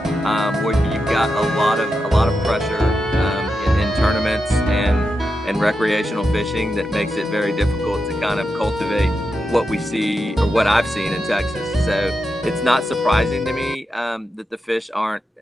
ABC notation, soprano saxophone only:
X:1
M:4/4
L:1/16
Q:1/4=87
K:E
V:1 name="Soprano saxophone"
z6 c c4- c B2 B A- | A4 c2 d6 z2 E2 | G A2 B4- B c B2 B2 B2 ^A- | ^A6 =G4 z2 A =c ^c2- |
c3 B d3 c B3 B3 =c2 |]